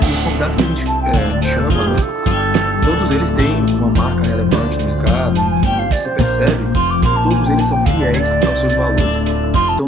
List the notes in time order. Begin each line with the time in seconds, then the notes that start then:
0.02 D1 D2 D3 D4 E4 F4 A4, kick, crash
0.30 closed hi-hat
0.57 C2 C3 C4, snare, closed hi-hat
0.86 A5, closed hi-hat
1.02 G5
1.13 D1 D2 D3 F5, kick, closed hi-hat
1.31 D5
1.42 C5, closed hi-hat
1.58 A4
1.69 F1 F2 F3 G#4, kick, closed hi-hat
1.86 G4
1.98 G4, kick, closed hi-hat
2.02 A4
2.26 G1 G2 G3, kick, closed hi-hat
2.54 snare, closed hi-hat
2.82 D1 D2 D3, kick, closed hi-hat
3.11 closed hi-hat
3.39 A1 A2 A3, kick, closed hi-hat
3.68 closed hi-hat
3.95 F1 F2 F3 C4 C5, kick, closed hi-hat
4.24 closed hi-hat
4.51 D2 D3 D4, snare, closed hi-hat
4.79 closed hi-hat
5.06 F1 F2 F3, kick, closed hi-hat
5.35 A5, closed hi-hat
5.50 G#5
5.63 G1 G2 G3 G5, kick, closed hi-hat
5.78 F5
5.91 G4 D5, kick, closed hi-hat
6.05 C5
6.19 A#1 A#2 A#3 C5, kick, closed hi-hat
6.47 snare, closed hi-hat
6.75 F1 F2 F3 C6, kick, closed hi-hat
6.90 D6
7.02 A#1 A#2 A#3 C6, kick, closed hi-hat
7.16 A5
7.31 G#5, closed hi-hat
7.46 G5
7.59 A5, closed hi-hat
7.71 G5
7.84 D1 D2 D3 D4 E4 F4 A4 F5, kick, closed hi-hat
7.99 D5
8.12 D5, closed hi-hat
8.42 C2 C3 C4, snare, closed hi-hat
8.69 closed hi-hat
8.98 D1 D2 D3, kick, closed hi-hat
9.26 closed hi-hat
9.54 F1 F2 F3 C6, kick, snare, closed hi-hat
9.68 A5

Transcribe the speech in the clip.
que os convidados que a gente é, chama, né? Todos eles têm uma marca relevante no mercado e, e, você percebe que todos eles são fiéis aos seus valores. Então,